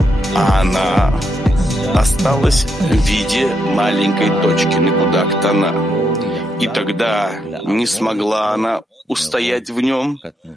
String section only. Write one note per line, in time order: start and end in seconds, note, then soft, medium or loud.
0.00 2.88 D3 medium
0.00 2.88 G3 medium
0.00 2.88 B3 medium
0.00 2.88 G4 medium
0.00 2.88 B4 medium
2.92 7.32 E3 medium
2.92 7.32 G3 medium
2.92 7.32 B3 medium
2.92 7.32 G4 medium
2.92 7.32 B4 medium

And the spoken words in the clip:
она осталась в виде маленькой точки, Некудактана. И тогда не смогла она устоять в нем